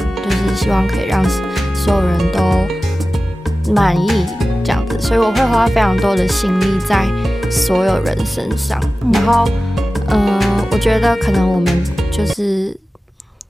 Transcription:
Already playing: F#3 C#4 A#4 F5
0.00 F#4, high bongo, shaker
0.17 C#4 A#4
0.30 A#1 C4 G#4, clap, shaker
0.47 cross-stick, low bongo, shaker
0.61 A#1 C#4 A#4, kick, low conga, shaker
0.93 cross-stick, low bongo, shaker
1.12 C#2, shaker
1.24 F#3 C#4 F4 G#4 C5, kick, cross-stick, high bongo, shaker
1.44 high bongo
1.56 C#2 C4 G#4, clap, low conga, shaker
1.75 shaker
1.86 D#2 D#3 C#4 D#4 F4 G#4 A#4, kick, low conga, shaker
1.91 C#5
1.96 F#4
2.19 F4 A#4 C#5, kick, shaker
2.38 F2, cross-stick, low bongo, shaker
2.51 kick, high bongo, shaker
2.70 C#4 A#4
2.82 F2 C4 G#4, open hi-hat, shaker
3.00 low bongo, shaker
3.14 C#4 A#4, kick, low conga, shaker
3.46 D#2, cross-stick, low bongo, shaker
3.64 shaker
3.76 D#3 F#5, kick, cross-stick, high bongo, shaker
3.96 A#5, high bongo
4.08 D#2 C4 G#4 G#5, cross-stick, clap, open hi-hat, low conga, shaker
4.27 F#5, shaker
4.39 A#1 A#3 C#4 F4 G#4, kick, low conga, shaker
4.44 C5
4.50 C#5
4.72 F4 C#5, kick, high bongo, shaker
4.90 G#1, cross-stick, low bongo, shaker
5.04 F4, kick, high bongo, shaker
5.22 C#4 A#4
5.35 G#1 C4 G#4, clap, shaker
5.52 cross-stick, low bongo, shaker
5.66 A#1 C#4 A#4, kick, low conga, shaker
5.98 cross-stick, low bongo, shaker
6.17 G#1, shaker
6.29 G#4, kick, cross-stick, high bongo, shaker
6.49 high bongo
6.61 G#1 C4 G#4, clap, low conga, shaker
6.80 shaker
6.91 A#1 A#3 C#4 F4 G#4, kick, low conga, shaker
6.96 C5
7.25 F4 A#4 C#5, kick, high bongo, shaker
7.43 A#1, cross-stick, low bongo, shaker
7.56 kick, high bongo, shaker
7.75 C#4 A#4
7.88 G#1 C4 G#4, shaker
8.05 low bongo, shaker
8.19 C#4 A#4, kick, low conga, shaker
8.51 C#2, cross-stick, low bongo, shaker
8.70 shaker
8.82 kick, cross-stick, high bongo, shaker
9.01 A#1, high bongo
9.12 F#1 F#3 C#4 G#4 F5, cross-stick, clap, shaker
9.16 A4, low conga
9.23 A#4
9.33 shaker
9.46 C#4 A#4, kick, low conga, shaker
9.77 F4 C#5, kick, high bongo, shaker
9.95 C#2, cross-stick, low bongo, shaker
10.09 F#4, kick, high bongo, shaker
10.27 C#4 A#4
10.41 A#1 C4 G#4, clap, shaker
10.58 cross-stick, low bongo, shaker
10.72 A#1 C#4 A#4, kick, low conga, shaker
11.04 cross-stick, low bongo, shaker
11.22 C#2, shaker
11.34 F#3 C#4 F4 C5, kick, cross-stick, high bongo, shaker
11.43 C#5
11.54 high bongo
11.66 C#2 C4 G#4, clap, low conga, shaker
11.85 shaker
11.96 D#2 D#3 C#4 D#4 F#4 A#4, kick, low conga, shaker
12.01 C#5
12.30 C#5, kick, shaker

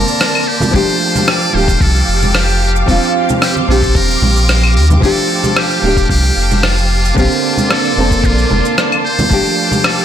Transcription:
Already playing: D3 A#3 C4 A#4 D5 A5 C6
0.08 shaker
0.21 cross-stick, shaker
0.35 claves, shaker
0.47 G4 F5 D6
0.60 high conga, low conga, shaker
0.71 F1 F3 A3 D4 C5, kick, shaker
0.76 G4
0.89 shaker
1.16 low conga, shaker
1.28 D5, cross-stick, claves, shaker
1.42 shaker
1.52 D1 F3 A3 D4 C5
1.57 G4
1.68 kick, shaker
1.81 C2 A4, kick, shaker
1.96 shaker
2.08 F1
2.22 low conga, shaker
2.35 G4, cross-stick, shaker
2.49 shaker
2.76 shaker
2.86 D#1 F3 C4 D4 A4 C6, kick, shaker
2.91 F4
3.03 shaker
3.29 low conga, shaker
3.42 G4, cross-stick, shaker
3.56 high conga, shaker
3.67 A#1 F3 C4 D4 A4
3.72 G4
3.83 kick, shaker
3.95 D#1 A#4, kick, shaker
4.10 shaker
4.22 A#1, low conga
4.37 shaker
4.49 cross-stick, shaker
4.63 claves, shaker
4.76 D#2 A#4
4.90 high conga, low conga, shaker
5.00 F1 F3 A3 D4 A4 F5 A5, kick, shaker
5.05 G4
5.17 shaker
5.44 low conga, shaker
5.57 G4, cross-stick, claves, shaker
5.71 shaker
5.82 D1 F3 A3 D4
5.86 G4
5.97 kick, shaker
6.09 C2 G4, kick, shaker
6.24 shaker
6.37 F1
6.51 low conga, shaker
6.63 F4, cross-stick, shaker
6.78 shaker
7.05 shaker
7.14 A#1 D3 A#3 C4 F4 D5 C6, kick, shaker
7.19 G4
7.31 shaker
7.58 low conga, shaker
7.71 A4, cross-stick, shaker
7.85 shaker
7.96 F1 D3 A#3 C4
8.00 A4
8.11 kick, shaker
8.24 A#1 F4, kick, shaker
8.38 shaker
8.51 F1, low conga
8.65 shaker
8.78 cross-stick, shaker
8.92 claves, shaker
9.04 G4 C5 F5 D6
9.19 high conga, low conga, shaker
9.29 F1 F3 A3 D4, kick, shaker
9.33 G4
9.46 shaker
9.72 low conga, shaker
9.84 A4, cross-stick, claves, shaker
9.99 shaker

